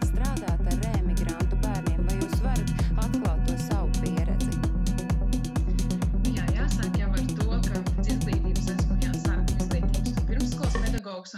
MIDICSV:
0, 0, Header, 1, 5, 480
1, 0, Start_track
1, 0, Key_signature, 1, "minor"
1, 0, Tempo, 461538
1, 1461, Time_signature, 4, 2, 24, 8
1, 11424, End_track
2, 0, Start_track
2, 0, Title_t, "Synth drone"
2, 0, Program_c, 0, 95
2, 0, Note_on_c, 0, 52, 72
2, 0, Note_on_c, 0, 59, 75
2, 11047, Note_off_c, 0, 59, 0
2, 11048, Note_off_c, 0, 52, 0
2, 11059, Note_on_c, 0, 59, 73
2, 11060, Note_on_c, 0, 52, 73
2, 11424, Note_off_c, 0, 52, 0
2, 11424, Note_off_c, 0, 59, 0
2, 11424, End_track
3, 0, Start_track
3, 0, Title_t, "Synth arpeggio sound"
3, 0, Program_c, 1, 84
3, 17, Note_on_c, 1, 64, 84
3, 62, Note_off_c, 1, 64, 0
3, 140, Note_on_c, 1, 54, 94
3, 203, Note_off_c, 1, 54, 0
3, 258, Note_on_c, 1, 55, 74
3, 302, Note_off_c, 1, 55, 0
3, 381, Note_on_c, 1, 64, 78
3, 423, Note_off_c, 1, 64, 0
3, 498, Note_on_c, 1, 52, 78
3, 564, Note_off_c, 1, 52, 0
3, 621, Note_on_c, 1, 55, 101
3, 684, Note_off_c, 1, 55, 0
3, 740, Note_on_c, 1, 60, 79
3, 783, Note_off_c, 1, 60, 0
3, 863, Note_on_c, 1, 52, 75
3, 904, Note_off_c, 1, 52, 0
3, 979, Note_on_c, 1, 64, 84
3, 1023, Note_off_c, 1, 64, 0
3, 1102, Note_on_c, 1, 54, 102
3, 1164, Note_off_c, 1, 54, 0
3, 1221, Note_on_c, 1, 55, 77
3, 1264, Note_off_c, 1, 55, 0
3, 1342, Note_on_c, 1, 64, 73
3, 1384, Note_off_c, 1, 64, 0
3, 1461, Note_on_c, 1, 52, 85
3, 1525, Note_off_c, 1, 52, 0
3, 1584, Note_on_c, 1, 55, 96
3, 1645, Note_off_c, 1, 55, 0
3, 1701, Note_on_c, 1, 60, 71
3, 1744, Note_off_c, 1, 60, 0
3, 1823, Note_on_c, 1, 52, 76
3, 1864, Note_off_c, 1, 52, 0
3, 1941, Note_on_c, 1, 64, 89
3, 1983, Note_off_c, 1, 64, 0
3, 2063, Note_on_c, 1, 54, 101
3, 2125, Note_off_c, 1, 54, 0
3, 2181, Note_on_c, 1, 55, 75
3, 2224, Note_off_c, 1, 55, 0
3, 2303, Note_on_c, 1, 64, 80
3, 2344, Note_off_c, 1, 64, 0
3, 2421, Note_on_c, 1, 52, 79
3, 2485, Note_off_c, 1, 52, 0
3, 2542, Note_on_c, 1, 55, 104
3, 2605, Note_off_c, 1, 55, 0
3, 2662, Note_on_c, 1, 52, 80
3, 2687, Note_off_c, 1, 52, 0
3, 2783, Note_on_c, 1, 52, 76
3, 2824, Note_off_c, 1, 52, 0
3, 2901, Note_on_c, 1, 52, 103
3, 2965, Note_off_c, 1, 52, 0
3, 3023, Note_on_c, 1, 52, 77
3, 3064, Note_off_c, 1, 52, 0
3, 3142, Note_on_c, 1, 55, 78
3, 3184, Note_off_c, 1, 55, 0
3, 3262, Note_on_c, 1, 60, 97
3, 3304, Note_off_c, 1, 60, 0
3, 3381, Note_on_c, 1, 52, 80
3, 3445, Note_off_c, 1, 52, 0
3, 3502, Note_on_c, 1, 55, 95
3, 3564, Note_off_c, 1, 55, 0
3, 3620, Note_on_c, 1, 60, 71
3, 3663, Note_off_c, 1, 60, 0
3, 3741, Note_on_c, 1, 52, 72
3, 3783, Note_off_c, 1, 52, 0
3, 3859, Note_on_c, 1, 64, 85
3, 3903, Note_off_c, 1, 64, 0
3, 3982, Note_on_c, 1, 54, 103
3, 4044, Note_off_c, 1, 54, 0
3, 4100, Note_on_c, 1, 55, 76
3, 4143, Note_off_c, 1, 55, 0
3, 4221, Note_on_c, 1, 54, 100
3, 4263, Note_off_c, 1, 54, 0
3, 4340, Note_on_c, 1, 52, 77
3, 4405, Note_off_c, 1, 52, 0
3, 4462, Note_on_c, 1, 55, 105
3, 4525, Note_off_c, 1, 55, 0
3, 4578, Note_on_c, 1, 60, 80
3, 4622, Note_off_c, 1, 60, 0
3, 4702, Note_on_c, 1, 52, 78
3, 4744, Note_off_c, 1, 52, 0
3, 4819, Note_on_c, 1, 64, 85
3, 4863, Note_off_c, 1, 64, 0
3, 4941, Note_on_c, 1, 54, 94
3, 5004, Note_off_c, 1, 54, 0
3, 5060, Note_on_c, 1, 55, 76
3, 5103, Note_off_c, 1, 55, 0
3, 5181, Note_on_c, 1, 54, 102
3, 5223, Note_off_c, 1, 54, 0
3, 5298, Note_on_c, 1, 52, 80
3, 5363, Note_off_c, 1, 52, 0
3, 5421, Note_on_c, 1, 55, 100
3, 5484, Note_off_c, 1, 55, 0
3, 5541, Note_on_c, 1, 60, 72
3, 5584, Note_off_c, 1, 60, 0
3, 5662, Note_on_c, 1, 52, 75
3, 5704, Note_off_c, 1, 52, 0
3, 5779, Note_on_c, 1, 64, 82
3, 5823, Note_off_c, 1, 64, 0
3, 5901, Note_on_c, 1, 54, 100
3, 5964, Note_off_c, 1, 54, 0
3, 6020, Note_on_c, 1, 55, 74
3, 6063, Note_off_c, 1, 55, 0
3, 6141, Note_on_c, 1, 54, 101
3, 6183, Note_off_c, 1, 54, 0
3, 6260, Note_on_c, 1, 52, 80
3, 6325, Note_off_c, 1, 52, 0
3, 6383, Note_on_c, 1, 55, 101
3, 6445, Note_off_c, 1, 55, 0
3, 6500, Note_on_c, 1, 60, 81
3, 6543, Note_off_c, 1, 60, 0
3, 6621, Note_on_c, 1, 52, 76
3, 6663, Note_off_c, 1, 52, 0
3, 6740, Note_on_c, 1, 64, 85
3, 6783, Note_off_c, 1, 64, 0
3, 6862, Note_on_c, 1, 54, 98
3, 6924, Note_off_c, 1, 54, 0
3, 6979, Note_on_c, 1, 55, 75
3, 7023, Note_off_c, 1, 55, 0
3, 7101, Note_on_c, 1, 54, 97
3, 7143, Note_off_c, 1, 54, 0
3, 7218, Note_on_c, 1, 52, 80
3, 7284, Note_off_c, 1, 52, 0
3, 7340, Note_on_c, 1, 55, 102
3, 7404, Note_off_c, 1, 55, 0
3, 7458, Note_on_c, 1, 60, 71
3, 7502, Note_off_c, 1, 60, 0
3, 7580, Note_on_c, 1, 52, 80
3, 7623, Note_off_c, 1, 52, 0
3, 7698, Note_on_c, 1, 64, 81
3, 7742, Note_off_c, 1, 64, 0
3, 7819, Note_on_c, 1, 54, 103
3, 7883, Note_off_c, 1, 54, 0
3, 7939, Note_on_c, 1, 55, 76
3, 7983, Note_off_c, 1, 55, 0
3, 8060, Note_on_c, 1, 54, 103
3, 8103, Note_off_c, 1, 54, 0
3, 8179, Note_on_c, 1, 52, 81
3, 8244, Note_off_c, 1, 52, 0
3, 8301, Note_on_c, 1, 55, 101
3, 8364, Note_off_c, 1, 55, 0
3, 8418, Note_on_c, 1, 60, 80
3, 8462, Note_off_c, 1, 60, 0
3, 8540, Note_on_c, 1, 52, 73
3, 8583, Note_off_c, 1, 52, 0
3, 8658, Note_on_c, 1, 64, 86
3, 8702, Note_off_c, 1, 64, 0
3, 8779, Note_on_c, 1, 54, 104
3, 8843, Note_off_c, 1, 54, 0
3, 8898, Note_on_c, 1, 55, 74
3, 8942, Note_off_c, 1, 55, 0
3, 9021, Note_on_c, 1, 54, 96
3, 9063, Note_off_c, 1, 54, 0
3, 9139, Note_on_c, 1, 52, 81
3, 9204, Note_off_c, 1, 52, 0
3, 9261, Note_on_c, 1, 55, 101
3, 9324, Note_off_c, 1, 55, 0
3, 9380, Note_on_c, 1, 60, 76
3, 9423, Note_off_c, 1, 60, 0
3, 9501, Note_on_c, 1, 52, 78
3, 9543, Note_off_c, 1, 52, 0
3, 9620, Note_on_c, 1, 64, 87
3, 9663, Note_off_c, 1, 64, 0
3, 9742, Note_on_c, 1, 54, 97
3, 9805, Note_off_c, 1, 54, 0
3, 9859, Note_on_c, 1, 55, 73
3, 9903, Note_off_c, 1, 55, 0
3, 9982, Note_on_c, 1, 54, 100
3, 10024, Note_off_c, 1, 54, 0
3, 10098, Note_on_c, 1, 52, 81
3, 10164, Note_off_c, 1, 52, 0
3, 10222, Note_on_c, 1, 55, 98
3, 10284, Note_off_c, 1, 55, 0
3, 10340, Note_on_c, 1, 55, 80
3, 10404, Note_off_c, 1, 55, 0
3, 10461, Note_on_c, 1, 59, 76
3, 10487, Note_off_c, 1, 59, 0
3, 10580, Note_on_c, 1, 52, 87
3, 10645, Note_off_c, 1, 52, 0
3, 10703, Note_on_c, 1, 55, 76
3, 10728, Note_off_c, 1, 55, 0
3, 10820, Note_on_c, 1, 59, 102
3, 10885, Note_off_c, 1, 59, 0
3, 10943, Note_on_c, 1, 52, 78
3, 10984, Note_off_c, 1, 52, 0
3, 11061, Note_on_c, 1, 52, 79
3, 11125, Note_off_c, 1, 52, 0
3, 11182, Note_on_c, 1, 55, 105
3, 11245, Note_off_c, 1, 55, 0
3, 11303, Note_on_c, 1, 60, 67
3, 11345, Note_off_c, 1, 60, 0
3, 11424, End_track
4, 0, Start_track
4, 0, Title_t, "808-style bass"
4, 0, Program_c, 2, 38
4, 143, Note_on_c, 2, 28, 76
4, 254, Note_off_c, 2, 28, 0
4, 261, Note_on_c, 2, 28, 99
4, 380, Note_off_c, 2, 28, 0
4, 623, Note_on_c, 2, 28, 77
4, 735, Note_off_c, 2, 28, 0
4, 741, Note_on_c, 2, 28, 103
4, 856, Note_off_c, 2, 28, 0
4, 862, Note_on_c, 2, 28, 80
4, 978, Note_off_c, 2, 28, 0
4, 1103, Note_on_c, 2, 28, 72
4, 1214, Note_off_c, 2, 28, 0
4, 1220, Note_on_c, 2, 28, 97
4, 1340, Note_off_c, 2, 28, 0
4, 1582, Note_on_c, 2, 28, 78
4, 1694, Note_off_c, 2, 28, 0
4, 1700, Note_on_c, 2, 28, 91
4, 1820, Note_off_c, 2, 28, 0
4, 2061, Note_on_c, 2, 28, 75
4, 2172, Note_off_c, 2, 28, 0
4, 2179, Note_on_c, 2, 28, 98
4, 2299, Note_off_c, 2, 28, 0
4, 2541, Note_on_c, 2, 28, 79
4, 2653, Note_off_c, 2, 28, 0
4, 2659, Note_on_c, 2, 28, 101
4, 2775, Note_off_c, 2, 28, 0
4, 2781, Note_on_c, 2, 28, 83
4, 2898, Note_off_c, 2, 28, 0
4, 3021, Note_on_c, 2, 28, 71
4, 3132, Note_off_c, 2, 28, 0
4, 3138, Note_on_c, 2, 28, 100
4, 3259, Note_off_c, 2, 28, 0
4, 3500, Note_on_c, 2, 28, 72
4, 3613, Note_off_c, 2, 28, 0
4, 3619, Note_on_c, 2, 28, 93
4, 3740, Note_off_c, 2, 28, 0
4, 3982, Note_on_c, 2, 28, 77
4, 4095, Note_off_c, 2, 28, 0
4, 4101, Note_on_c, 2, 28, 99
4, 4221, Note_off_c, 2, 28, 0
4, 4462, Note_on_c, 2, 28, 76
4, 4574, Note_off_c, 2, 28, 0
4, 4580, Note_on_c, 2, 28, 104
4, 4698, Note_off_c, 2, 28, 0
4, 4704, Note_on_c, 2, 28, 88
4, 4819, Note_off_c, 2, 28, 0
4, 4944, Note_on_c, 2, 28, 73
4, 5055, Note_off_c, 2, 28, 0
4, 5061, Note_on_c, 2, 28, 99
4, 5181, Note_off_c, 2, 28, 0
4, 5424, Note_on_c, 2, 28, 76
4, 5536, Note_off_c, 2, 28, 0
4, 5542, Note_on_c, 2, 28, 94
4, 5661, Note_off_c, 2, 28, 0
4, 5903, Note_on_c, 2, 28, 75
4, 6015, Note_off_c, 2, 28, 0
4, 6021, Note_on_c, 2, 28, 96
4, 6141, Note_off_c, 2, 28, 0
4, 6384, Note_on_c, 2, 28, 79
4, 6494, Note_off_c, 2, 28, 0
4, 6500, Note_on_c, 2, 28, 100
4, 6615, Note_off_c, 2, 28, 0
4, 6621, Note_on_c, 2, 28, 82
4, 6738, Note_off_c, 2, 28, 0
4, 6862, Note_on_c, 2, 28, 77
4, 6974, Note_off_c, 2, 28, 0
4, 6980, Note_on_c, 2, 28, 100
4, 7100, Note_off_c, 2, 28, 0
4, 7343, Note_on_c, 2, 28, 78
4, 7454, Note_off_c, 2, 28, 0
4, 7460, Note_on_c, 2, 28, 90
4, 7580, Note_off_c, 2, 28, 0
4, 7821, Note_on_c, 2, 28, 73
4, 7933, Note_off_c, 2, 28, 0
4, 7939, Note_on_c, 2, 28, 101
4, 8060, Note_off_c, 2, 28, 0
4, 8303, Note_on_c, 2, 28, 76
4, 8413, Note_off_c, 2, 28, 0
4, 8420, Note_on_c, 2, 28, 98
4, 8536, Note_off_c, 2, 28, 0
4, 8542, Note_on_c, 2, 28, 80
4, 8658, Note_off_c, 2, 28, 0
4, 8782, Note_on_c, 2, 28, 73
4, 8893, Note_off_c, 2, 28, 0
4, 8899, Note_on_c, 2, 28, 101
4, 9020, Note_off_c, 2, 28, 0
4, 9262, Note_on_c, 2, 28, 76
4, 9373, Note_off_c, 2, 28, 0
4, 9379, Note_on_c, 2, 28, 91
4, 9500, Note_off_c, 2, 28, 0
4, 9741, Note_on_c, 2, 28, 74
4, 9854, Note_off_c, 2, 28, 0
4, 9860, Note_on_c, 2, 28, 92
4, 9980, Note_off_c, 2, 28, 0
4, 10223, Note_on_c, 2, 28, 80
4, 10335, Note_off_c, 2, 28, 0
4, 10341, Note_on_c, 2, 28, 97
4, 10457, Note_off_c, 2, 28, 0
4, 10463, Note_on_c, 2, 28, 82
4, 10578, Note_off_c, 2, 28, 0
4, 10703, Note_on_c, 2, 28, 74
4, 10814, Note_off_c, 2, 28, 0
4, 10820, Note_on_c, 2, 28, 105
4, 10940, Note_off_c, 2, 28, 0
4, 11183, Note_on_c, 2, 28, 72
4, 11296, Note_off_c, 2, 28, 0
4, 11302, Note_on_c, 2, 28, 92
4, 11421, Note_off_c, 2, 28, 0
4, 11424, End_track
5, 0, Start_track
5, 0, Title_t, "Drums"
5, 19, Note_on_c, 9, 42, 68
5, 20, Note_on_c, 9, 36, 122
5, 123, Note_off_c, 9, 42, 0
5, 124, Note_off_c, 9, 36, 0
5, 260, Note_on_c, 9, 42, 96
5, 364, Note_off_c, 9, 42, 0
5, 382, Note_on_c, 9, 42, 64
5, 486, Note_off_c, 9, 42, 0
5, 499, Note_on_c, 9, 42, 66
5, 500, Note_on_c, 9, 36, 121
5, 603, Note_off_c, 9, 42, 0
5, 604, Note_off_c, 9, 36, 0
5, 739, Note_on_c, 9, 42, 97
5, 843, Note_off_c, 9, 42, 0
5, 862, Note_on_c, 9, 42, 67
5, 966, Note_off_c, 9, 42, 0
5, 979, Note_on_c, 9, 42, 64
5, 980, Note_on_c, 9, 36, 126
5, 1083, Note_off_c, 9, 42, 0
5, 1084, Note_off_c, 9, 36, 0
5, 1219, Note_on_c, 9, 42, 90
5, 1323, Note_off_c, 9, 42, 0
5, 1341, Note_on_c, 9, 42, 61
5, 1445, Note_off_c, 9, 42, 0
5, 1459, Note_on_c, 9, 42, 58
5, 1460, Note_on_c, 9, 36, 121
5, 1563, Note_off_c, 9, 42, 0
5, 1564, Note_off_c, 9, 36, 0
5, 1699, Note_on_c, 9, 42, 85
5, 1803, Note_off_c, 9, 42, 0
5, 1822, Note_on_c, 9, 42, 59
5, 1926, Note_off_c, 9, 42, 0
5, 1939, Note_on_c, 9, 42, 66
5, 1940, Note_on_c, 9, 36, 122
5, 2043, Note_off_c, 9, 42, 0
5, 2044, Note_off_c, 9, 36, 0
5, 2180, Note_on_c, 9, 42, 93
5, 2284, Note_off_c, 9, 42, 0
5, 2302, Note_on_c, 9, 42, 63
5, 2406, Note_off_c, 9, 42, 0
5, 2420, Note_on_c, 9, 36, 118
5, 2421, Note_on_c, 9, 42, 64
5, 2524, Note_off_c, 9, 36, 0
5, 2525, Note_off_c, 9, 42, 0
5, 2660, Note_on_c, 9, 42, 96
5, 2764, Note_off_c, 9, 42, 0
5, 2782, Note_on_c, 9, 42, 61
5, 2886, Note_off_c, 9, 42, 0
5, 2901, Note_on_c, 9, 36, 112
5, 2901, Note_on_c, 9, 42, 66
5, 3005, Note_off_c, 9, 36, 0
5, 3005, Note_off_c, 9, 42, 0
5, 3141, Note_on_c, 9, 42, 85
5, 3245, Note_off_c, 9, 42, 0
5, 3263, Note_on_c, 9, 42, 62
5, 3367, Note_off_c, 9, 42, 0
5, 3381, Note_on_c, 9, 36, 126
5, 3381, Note_on_c, 9, 42, 58
5, 3485, Note_off_c, 9, 36, 0
5, 3485, Note_off_c, 9, 42, 0
5, 3620, Note_on_c, 9, 46, 101
5, 3724, Note_off_c, 9, 46, 0
5, 3742, Note_on_c, 9, 42, 61
5, 3846, Note_off_c, 9, 42, 0
5, 3860, Note_on_c, 9, 36, 113
5, 3860, Note_on_c, 9, 42, 60
5, 3964, Note_off_c, 9, 36, 0
5, 3964, Note_off_c, 9, 42, 0
5, 4100, Note_on_c, 9, 46, 108
5, 4204, Note_off_c, 9, 46, 0
5, 4223, Note_on_c, 9, 42, 61
5, 4327, Note_off_c, 9, 42, 0
5, 4341, Note_on_c, 9, 36, 110
5, 4341, Note_on_c, 9, 42, 62
5, 4445, Note_off_c, 9, 36, 0
5, 4445, Note_off_c, 9, 42, 0
5, 4581, Note_on_c, 9, 46, 107
5, 4685, Note_off_c, 9, 46, 0
5, 4703, Note_on_c, 9, 42, 60
5, 4807, Note_off_c, 9, 42, 0
5, 4821, Note_on_c, 9, 36, 115
5, 4822, Note_on_c, 9, 42, 62
5, 4925, Note_off_c, 9, 36, 0
5, 4926, Note_off_c, 9, 42, 0
5, 5061, Note_on_c, 9, 46, 99
5, 5165, Note_off_c, 9, 46, 0
5, 5183, Note_on_c, 9, 42, 59
5, 5287, Note_off_c, 9, 42, 0
5, 5301, Note_on_c, 9, 36, 116
5, 5301, Note_on_c, 9, 42, 61
5, 5405, Note_off_c, 9, 36, 0
5, 5405, Note_off_c, 9, 42, 0
5, 5542, Note_on_c, 9, 46, 105
5, 5646, Note_off_c, 9, 46, 0
5, 5663, Note_on_c, 9, 42, 59
5, 5767, Note_off_c, 9, 42, 0
5, 5781, Note_on_c, 9, 36, 112
5, 5781, Note_on_c, 9, 42, 63
5, 5885, Note_off_c, 9, 36, 0
5, 5885, Note_off_c, 9, 42, 0
5, 6020, Note_on_c, 9, 46, 102
5, 6124, Note_off_c, 9, 46, 0
5, 6142, Note_on_c, 9, 42, 62
5, 6246, Note_off_c, 9, 42, 0
5, 6260, Note_on_c, 9, 42, 66
5, 6261, Note_on_c, 9, 36, 114
5, 6364, Note_off_c, 9, 42, 0
5, 6365, Note_off_c, 9, 36, 0
5, 6499, Note_on_c, 9, 46, 104
5, 6603, Note_off_c, 9, 46, 0
5, 6622, Note_on_c, 9, 42, 64
5, 6726, Note_off_c, 9, 42, 0
5, 6740, Note_on_c, 9, 42, 62
5, 6741, Note_on_c, 9, 36, 106
5, 6844, Note_off_c, 9, 42, 0
5, 6845, Note_off_c, 9, 36, 0
5, 6980, Note_on_c, 9, 46, 101
5, 7084, Note_off_c, 9, 46, 0
5, 7102, Note_on_c, 9, 42, 63
5, 7206, Note_off_c, 9, 42, 0
5, 7220, Note_on_c, 9, 36, 115
5, 7220, Note_on_c, 9, 42, 59
5, 7324, Note_off_c, 9, 36, 0
5, 7324, Note_off_c, 9, 42, 0
5, 7460, Note_on_c, 9, 46, 103
5, 7564, Note_off_c, 9, 46, 0
5, 7582, Note_on_c, 9, 42, 62
5, 7686, Note_off_c, 9, 42, 0
5, 7700, Note_on_c, 9, 36, 109
5, 7700, Note_on_c, 9, 42, 67
5, 7804, Note_off_c, 9, 36, 0
5, 7804, Note_off_c, 9, 42, 0
5, 7940, Note_on_c, 9, 46, 100
5, 8044, Note_off_c, 9, 46, 0
5, 8062, Note_on_c, 9, 42, 65
5, 8166, Note_off_c, 9, 42, 0
5, 8179, Note_on_c, 9, 42, 65
5, 8180, Note_on_c, 9, 36, 105
5, 8283, Note_off_c, 9, 42, 0
5, 8284, Note_off_c, 9, 36, 0
5, 8419, Note_on_c, 9, 46, 103
5, 8523, Note_off_c, 9, 46, 0
5, 8542, Note_on_c, 9, 42, 63
5, 8646, Note_off_c, 9, 42, 0
5, 8660, Note_on_c, 9, 36, 106
5, 8660, Note_on_c, 9, 42, 66
5, 8764, Note_off_c, 9, 36, 0
5, 8764, Note_off_c, 9, 42, 0
5, 8900, Note_on_c, 9, 46, 96
5, 9004, Note_off_c, 9, 46, 0
5, 9022, Note_on_c, 9, 42, 59
5, 9126, Note_off_c, 9, 42, 0
5, 9140, Note_on_c, 9, 36, 116
5, 9140, Note_on_c, 9, 42, 63
5, 9244, Note_off_c, 9, 36, 0
5, 9244, Note_off_c, 9, 42, 0
5, 9380, Note_on_c, 9, 46, 100
5, 9484, Note_off_c, 9, 46, 0
5, 9502, Note_on_c, 9, 42, 62
5, 9606, Note_off_c, 9, 42, 0
5, 9620, Note_on_c, 9, 36, 112
5, 9620, Note_on_c, 9, 42, 67
5, 9724, Note_off_c, 9, 36, 0
5, 9724, Note_off_c, 9, 42, 0
5, 9859, Note_on_c, 9, 46, 110
5, 9860, Note_on_c, 9, 36, 54
5, 9963, Note_off_c, 9, 46, 0
5, 9964, Note_off_c, 9, 36, 0
5, 9982, Note_on_c, 9, 42, 68
5, 10086, Note_off_c, 9, 42, 0
5, 10100, Note_on_c, 9, 36, 109
5, 10100, Note_on_c, 9, 42, 68
5, 10204, Note_off_c, 9, 36, 0
5, 10204, Note_off_c, 9, 42, 0
5, 10340, Note_on_c, 9, 46, 104
5, 10444, Note_off_c, 9, 46, 0
5, 10462, Note_on_c, 9, 42, 66
5, 10566, Note_off_c, 9, 42, 0
5, 10580, Note_on_c, 9, 36, 108
5, 10580, Note_on_c, 9, 42, 66
5, 10684, Note_off_c, 9, 36, 0
5, 10684, Note_off_c, 9, 42, 0
5, 10820, Note_on_c, 9, 46, 98
5, 10924, Note_off_c, 9, 46, 0
5, 10941, Note_on_c, 9, 42, 63
5, 11045, Note_off_c, 9, 42, 0
5, 11059, Note_on_c, 9, 42, 68
5, 11059, Note_on_c, 9, 49, 69
5, 11060, Note_on_c, 9, 36, 119
5, 11163, Note_off_c, 9, 42, 0
5, 11163, Note_off_c, 9, 49, 0
5, 11164, Note_off_c, 9, 36, 0
5, 11181, Note_on_c, 9, 37, 63
5, 11285, Note_off_c, 9, 37, 0
5, 11298, Note_on_c, 9, 46, 105
5, 11402, Note_off_c, 9, 46, 0
5, 11424, End_track
0, 0, End_of_file